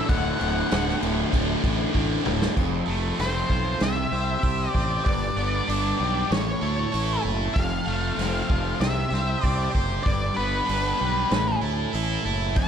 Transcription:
0.00 0.13 E5 loud
0.09 0.30 D1 medium
0.09 0.38 D2 loud
0.09 0.39 A2 medium
0.09 0.39 D3 medium
0.09 0.98 F#5 medium
0.09 kick loud
0.09 crash medium
0.39 0.61 D1 medium
0.39 0.70 D2 medium
0.39 0.70 A2 medium
0.39 0.71 D3 medium
0.39 crash medium
0.71 0.92 D1 medium
0.71 1.00 D2 medium
0.71 1.01 A2 medium
0.71 1.01 D3 medium
0.71 snare loud
0.71 crash medium
0.89 snare soft
1.01 1.23 D1 medium
1.01 1.31 D2 medium
1.01 1.31 A2 medium
1.01 1.32 D3 medium
1.01 crash medium
1.32 1.54 D1 medium
1.32 1.61 D2 medium
1.32 1.62 A2 medium
1.32 1.62 D3 loud
1.32 kick medium
1.32 crash medium
1.62 1.85 A1 medium
1.62 1.92 D2 medium
1.62 1.92 A2 medium
1.62 1.92 D3 medium
1.62 kick medium
1.62 crash medium
1.93 2.16 A1 medium
1.93 2.24 D2 medium
1.93 2.24 A2 medium
1.93 2.25 D3 medium
1.93 kick medium
2.25 2.47 D1 medium
2.25 2.55 D2 medium
2.25 2.55 A2 medium
2.25 2.55 D3 medium
2.25 mid tom medium
2.42 snare medium
2.56 2.80 F1 medium
2.56 3.80 F2 medium
2.56 kick loud
2.56 crash medium
2.88 3.11 F1 medium
2.88 3.81 A3 medium
3.19 3.42 F1 medium
3.19 3.81 C4 medium
3.19 3.84 C5 medium
3.19 snare soft
3.19 open hi-hat soft
3.48 3.73 B1 medium
3.48 3.81 F3 medium
3.48 3.80 F4 medium
3.48 kick medium
3.80 4.04 C2 medium
3.80 5.06 C3 medium
3.80 4.70 E5 loud
3.80 snare medium
3.80 open hi-hat soft
4.12 4.35 C2 medium
4.12 4.73 G4 medium
4.12 4.73 C5 medium
4.43 4.66 C2 medium
4.43 5.06 G4 medium
4.43 5.06 C5 medium
4.43 kick medium
4.43 open hi-hat soft
4.70 5.05 D5 loud
4.74 4.98 A1 medium
4.74 5.06 G4 medium
4.74 5.05 C5 medium
4.74 kick medium
5.05 5.29 G1 medium
5.05 6.31 G2 medium
5.05 6.32 D5 medium
5.05 kick loud
5.05 open hi-hat soft
5.37 5.60 G1 medium
5.37 6.31 B3 medium
5.68 5.92 G1 medium
5.68 6.31 D4 medium
5.68 open hi-hat soft
5.99 6.23 B1 medium
5.99 6.31 G3 medium
5.99 6.31 G4 medium
6.31 6.54 A1 medium
6.31 7.56 A2 medium
6.31 7.21 C#5 medium
6.31 snare loud
6.31 open hi-hat soft
6.61 6.85 D2 medium
6.61 7.21 E4 medium
6.61 7.23 A4 medium
6.92 7.17 A1 medium
6.92 7.56 E4 medium
6.92 7.55 A4 medium
6.92 open hi-hat soft
7.22 7.48 F#1 medium
7.22 7.55 E4 medium
7.22 7.56 A4 medium
7.54 7.79 F1 medium
7.54 8.81 F2 medium
7.54 8.80 F5 medium
7.54 kick loud
7.54 open hi-hat soft
7.87 8.10 F1 medium
7.87 8.81 A3 medium
8.15 8.41 F1 medium
8.15 8.79 C4 medium
8.15 open hi-hat soft
8.20 8.81 C4 medium
8.20 snare soft
8.48 8.73 F1 medium
8.48 8.80 F3 medium
8.48 8.81 F4 medium
8.48 kick medium
8.80 9.03 C2 medium
8.80 10.06 C3 medium
8.80 9.45 E5 medium
8.80 snare loud
8.80 open hi-hat soft
9.10 9.35 C2 medium
9.10 9.70 G4 medium
9.10 9.74 C5 medium
9.10 snare soft
9.41 9.67 C2 medium
9.41 10.06 G4 medium
9.41 10.05 C5 medium
9.41 9.70 D5 medium
9.41 kick medium
9.41 open hi-hat soft
9.71 10.04 G4 medium
9.71 kick medium
9.75 9.98 F#1 medium
9.75 10.06 C5 medium
10.03 10.29 G1 medium
10.03 11.31 G2 medium
10.03 10.37 D5 medium
10.03 kick loud
10.03 open hi-hat soft
10.34 10.60 G1 medium
10.34 11.29 B3 medium
10.34 11.58 B4 medium
10.39 11.32 B3 medium
10.69 10.92 G1 medium
10.69 11.31 D4 medium
10.69 open hi-hat soft
10.98 11.24 B1 medium
10.98 11.30 G3 medium
10.98 11.32 G4 medium
11.31 11.54 A1 medium
11.31 12.56 A2 medium
11.31 snare medium
11.31 open hi-hat soft
11.61 11.85 D2 medium
11.61 12.24 E4 medium
11.61 12.24 A4 medium
11.93 12.17 A1 medium
11.93 12.57 E4 medium
11.93 12.56 A4 medium
11.93 open hi-hat soft
12.25 12.57 F#1 medium
12.25 12.56 E4 medium
12.25 12.56 A4 medium
12.56 12.68 F1 medium
12.56 12.68 F2 medium
12.56 12.68 A5 medium
12.56 kick loud
12.56 open hi-hat medium

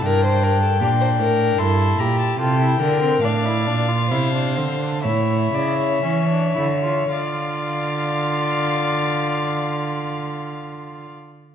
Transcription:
0.04 0.82 G2 medium
0.04 0.79 D4 medium
0.04 0.24 A#4 medium
0.04 1.60 G5 medium
0.25 0.44 C5 medium
0.43 0.61 A#4 medium
0.62 0.80 A4 medium
0.81 1.21 A#2 medium
0.81 1.60 D4 medium
0.81 0.89 G4 medium
1.00 1.08 C5 medium
1.19 1.58 A2 medium
1.19 1.60 A#4 medium
1.58 1.98 G2 medium
1.58 2.39 E4 medium
1.58 2.02 A4 medium
1.58 2.00 C6 medium
1.98 2.38 A#2 medium
1.98 2.40 G4 medium
1.98 2.19 A#5 medium
2.20 2.39 A5 medium
2.39 2.80 C3 medium
2.39 2.60 F4 medium
2.39 2.80 A4 medium
2.39 3.21 G5 medium
2.61 2.81 E4 medium
2.80 3.22 D3 medium
2.80 3.02 D4 medium
2.80 3.25 A#4 medium
3.02 3.23 C4 medium
3.22 3.68 A2 medium
3.22 3.47 D4 medium
3.22 4.10 D5 medium
3.22 5.01 F5 medium
3.45 3.68 E4 medium
3.66 4.13 A#2 medium
3.66 3.90 D4 medium
3.88 4.12 F4 medium
4.11 4.59 C3 medium
4.11 4.32 E4 medium
4.11 5.03 C5 medium
4.32 4.57 D4 medium
4.56 5.06 D3 medium
4.56 4.79 C4 medium
4.80 5.03 D4 medium
5.04 5.53 A2 medium
5.04 6.02 E4 medium
5.04 5.56 C#5 medium
5.04 7.08 E5 medium
5.54 6.04 C#3 medium
5.54 5.79 D5 medium
5.79 7.10 C#5 medium
6.03 6.57 E3 medium
6.03 6.29 C#4 medium
6.29 6.55 D4 medium
6.55 7.12 D3 medium
6.55 6.63 E4 medium
6.83 7.10 F4 medium
7.10 11.10 D3 medium
7.10 11.08 F4 medium
7.10 11.10 D5 medium
7.10 11.10 F5 medium

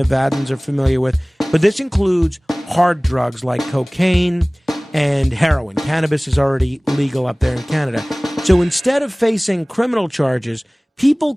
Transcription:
0.04 kick medium
0.04 closed hi-hat medium
0.31 snare medium
0.31 closed hi-hat medium
0.59 closed hi-hat medium
0.86 kick medium
0.86 closed hi-hat medium
1.13 kick medium
1.13 closed hi-hat medium
1.40 snare medium
1.40 closed hi-hat medium
1.68 closed hi-hat medium
1.95 kick loud
1.95 closed hi-hat medium
2.22 kick medium
2.22 closed hi-hat medium
2.49 snare loud
2.49 closed hi-hat medium
2.77 closed hi-hat medium
3.04 kick medium
3.04 closed hi-hat medium
3.32 closed hi-hat soft
3.59 snare medium
3.59 closed hi-hat medium
3.86 closed hi-hat medium
4.14 kick loud
4.14 closed hi-hat medium
4.41 kick medium
4.41 closed hi-hat medium
4.68 snare medium
4.68 closed hi-hat medium
4.96 closed hi-hat medium
5.23 kick medium
5.23 closed hi-hat medium
5.51 kick medium
5.51 closed hi-hat soft
5.77 snare medium
5.77 closed hi-hat medium
6.06 closed hi-hat medium
6.32 kick loud
6.32 closed hi-hat medium
6.60 kick medium
6.60 closed hi-hat soft
6.87 snare medium
6.87 closed hi-hat medium
7.15 closed hi-hat medium
7.42 kick medium
7.42 snare soft
7.56 snare soft
7.70 snare soft
7.96 snare medium
8.10 snare medium
8.24 snare medium
8.37 snare medium
8.51 kick medium
8.51 crash medium

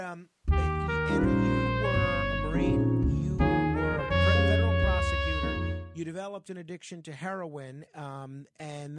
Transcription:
0.48 1.17 D#2 medium
0.48 0.84 G4 medium
0.88 1.21 A#4 medium
1.09 1.56 G3 medium
1.09 1.56 C#4 medium
1.09 1.56 D#4 medium
1.09 1.56 F4 soft
1.09 1.56 A#4 medium
1.19 1.90 A#1 medium
1.19 1.27 B4 medium
1.25 1.86 C5 medium
1.84 2.55 C#5 medium
1.94 2.63 G1 medium
2.54 3.00 F3 medium
2.54 3.00 C4 medium
2.54 3.00 C#4 medium
2.54 3.01 D#4 medium
2.54 3.01 G#4 medium
2.66 3.00 A#1 medium
3.02 3.36 D2 medium
3.38 3.94 D#2 medium
3.38 3.60 F3 medium
3.38 3.60 A#3 medium
3.38 3.60 D#4 medium
3.38 3.60 G#4 medium
3.38 3.77 G#4 medium
3.38 3.60 C#5 medium
3.75 3.98 A#4 medium
3.98 4.10 C5 medium
3.98 muted upright bass stroke soft
4.10 4.80 F2 medium
4.10 4.66 C#5 loud
4.34 4.46 G#3 medium
4.34 4.46 C#4 soft
4.34 4.46 G4 soft
4.34 4.46 C5 medium
4.34 4.46 F5 medium
4.72 6.12 C#5 loud
4.82 5.51 C#2 medium
5.42 5.89 F3 medium
5.42 5.89 A#3 medium
5.42 5.90 D#4 medium
5.42 5.90 G#4 medium
5.42 5.89 C#5 medium
5.55 6.24 F2 medium

